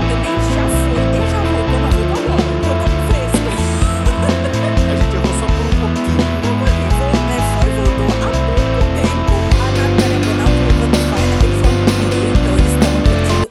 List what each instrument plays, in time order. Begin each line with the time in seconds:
Already playing: clean electric guitar E4
0.00 fingered electric bass A1, overdriven electric guitar A2 E3 A3 C4 E4
0.23 overdriven electric guitar A3 C4 E4
0.37 fingered electric bass A1
0.47 overdriven electric guitar E3 A3 C4 E4
0.71 fingered electric bass C2, overdriven electric guitar A3 C4 E4
0.95 fingered electric bass A1, overdriven electric guitar A2 E3 A3 C4 E4
1.19 fingered electric bass E1, overdriven electric guitar A3 C4 E4, clean electric guitar A4
1.42 overdriven electric guitar E3 A3 C4 E4
1.67 fingered electric bass C2, overdriven electric guitar A3 C4 E4, clean electric guitar A4
1.90 fingered electric bass D2, overdriven electric guitar D3 F3 A3 E4, kick, closed hi-hat
2.14 overdriven electric guitar F3 A3 E4, clean electric guitar D4, closed hi-hat
2.27 fingered electric bass D2, clean electric guitar E4
2.38 overdriven electric guitar D3 F3 A3 E4, snare, closed hi-hat
2.62 fingered electric bass F2, overdriven electric guitar F3 A3 E4, closed hi-hat
2.86 fingered electric bass D2, overdriven electric guitar D3 F3 A3 E4, kick, closed hi-hat
3.09 fingered electric bass A1, overdriven electric guitar F3 A3 E4, clean electric guitar A4, kick, closed hi-hat
3.33 overdriven electric guitar D3 F3 A3 E4, clean electric guitar D4, snare, closed hi-hat
3.46 clean electric guitar E4
3.57 fingered electric bass E2, overdriven electric guitar F3 A3 E4, clean electric guitar A4, open hi-hat
3.81 fingered electric bass F2, clean electric guitar E3, overdriven electric guitar F3 A3 C4 E4, kick, closed hi-hat
4.04 overdriven electric guitar A3 C4 E4, kick, closed hi-hat
4.17 fingered electric bass F2
4.29 overdriven electric guitar F3 A3 C4 E4, snare, closed hi-hat
4.52 fingered electric bass A2, overdriven electric guitar A3 C4 E4, closed hi-hat
4.76 fingered electric bass F2, overdriven electric guitar F3 A3 C4 E4, kick, closed hi-hat
5.00 fingered electric bass C2, overdriven electric guitar A3 C4 E4, clean electric guitar A4, kick, closed hi-hat
5.23 overdriven electric guitar F3 A3 C4 E4, snare, closed hi-hat
5.47 fingered electric bass D2, overdriven electric guitar A3 C4 E4, clean electric guitar A4, kick, open hi-hat
5.71 fingered electric bass E2, overdriven electric guitar E3 G#3 B3 E4, kick, closed hi-hat
5.95 overdriven electric guitar G#3 B3 E4, closed hi-hat
6.07 fingered electric bass E2
6.18 overdriven electric guitar E3 G#3 B3 E4, snare, closed hi-hat
6.42 fingered electric bass G#2, overdriven electric guitar G#3 B3 E4, closed hi-hat
6.66 fingered electric bass E2, overdriven electric guitar E3 G#3 B3 E4, kick, closed hi-hat
6.89 fingered electric bass B1, overdriven electric guitar G#3 B3 E4, clean electric guitar G#4, kick, closed hi-hat
7.13 overdriven electric guitar E3 G#3 B3 E4, snare, closed hi-hat
7.37 fingered electric bass G#1, overdriven electric guitar G#3 B3 E4, clean electric guitar G#4, open hi-hat
7.61 fingered electric bass A1, overdriven electric guitar A2 E3 A3 C4 E4, kick, closed hi-hat
7.85 overdriven electric guitar A3 C4 E4, kick, closed hi-hat
7.97 fingered electric bass A1
8.08 overdriven electric guitar E3 A3 C4 E4, snare, closed hi-hat
8.33 fingered electric bass C2, overdriven electric guitar A3 C4 E4, closed hi-hat
8.57 fingered electric bass A1, overdriven electric guitar A2 E3 A3 C4 E4, kick, closed hi-hat
8.81 fingered electric bass E1, overdriven electric guitar A3 C4 E4, clean electric guitar A4, kick, closed hi-hat
9.04 overdriven electric guitar E3 A3 C4 E4, snare, closed hi-hat
9.27 fingered electric bass F1, overdriven electric guitar A3 C4 E4, clean electric guitar A4, kick, open hi-hat
9.51 fingered electric bass G1, clean electric guitar F3 G4, overdriven electric guitar G3 D4 F4 B4, kick, crash, tambourine
9.74 clean electric guitar B3, overdriven electric guitar D4 F4 B4, ride, tambourine
9.98 overdriven electric guitar G3 D4 F4 B4, clean electric guitar C4, snare, ride, tambourine
10.11 clean electric guitar D4
10.22 clean electric guitar B3, overdriven electric guitar D4 F4 B4, ride, tambourine
10.46 fingered electric bass B1, overdriven electric guitar G3 D4 F4 B4, kick, ride, tambourine
10.69 fingered electric bass D2, clean electric guitar B3, overdriven electric guitar D4 F4 B4, kick, ride, tambourine
10.93 overdriven electric guitar G3 D4 F4 B4, snare, ride, tambourine
11.17 fingered electric bass F1, clean electric guitar B3, overdriven electric guitar D4 F4 B4, open hi-hat, ride, tambourine
11.41 fingered electric bass G1, clean electric guitar F3 G4, overdriven electric guitar G3 D4 F4 B4, kick, hi-hat pedal, ride, tambourine
11.64 clean electric guitar B3, overdriven electric guitar D4 F4 B4, kick, ride, tambourine
11.87 overdriven electric guitar G3 D4 F4 B4, clean electric guitar C4, snare, ride, tambourine
12.00 clean electric guitar D4
12.11 clean electric guitar B3, overdriven electric guitar D4 F4 B4, ride, tambourine
12.34 fingered electric bass B1, overdriven electric guitar G3 D4 F4 B4, kick, ride, tambourine
12.58 fingered electric bass D2, clean electric guitar B3, overdriven electric guitar D4 F4 B4, kick, ride, tambourine
12.81 overdriven electric guitar G3 D4 F4 B4, snare, ride, tambourine
13.04 fingered electric bass F1, clean electric guitar A3, overdriven electric guitar C4 F4 A4 D5, kick, tambourine, crash
13.28 overdriven electric guitar F3 A3 C4 F4 A4 D5, hi-hat pedal, ride, tambourine